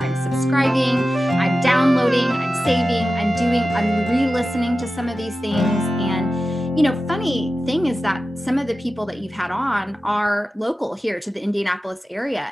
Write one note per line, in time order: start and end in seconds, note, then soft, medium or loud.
0.00 2.65 C3 medium
0.00 1.00 F3 medium
0.00 0.31 C4 soft
0.00 0.96 G4 medium
0.31 2.99 C4 soft
0.64 0.71 E4 medium
0.64 1.63 F4 soft
0.64 0.72 A4 medium
0.64 1.17 C5 medium
0.97 1.96 G4 medium
1.16 1.32 D5 medium
1.30 4.06 F3 medium
1.30 1.64 F5 medium
1.64 2.31 F4 soft
1.64 2.12 D5 medium
1.97 2.65 G4 medium
2.12 2.34 C5 medium
2.31 3.34 F4 soft
2.31 2.68 E5 medium
2.65 5.50 F2 medium
2.65 3.70 A4 medium
2.65 4.80 F5 medium
2.99 5.59 A3 soft
3.35 4.42 C4 soft
3.70 4.79 A4 medium
4.06 5.57 F3 medium
4.42 5.16 C4 soft
4.79 5.64 A4 soft
5.17 5.62 C4 soft
5.51 10.11 F2 medium
5.51 10.13 C3 medium
5.57 10.15 F3 medium
5.57 10.16 A3 medium
5.62 10.17 C4 medium
5.62 10.18 A4 medium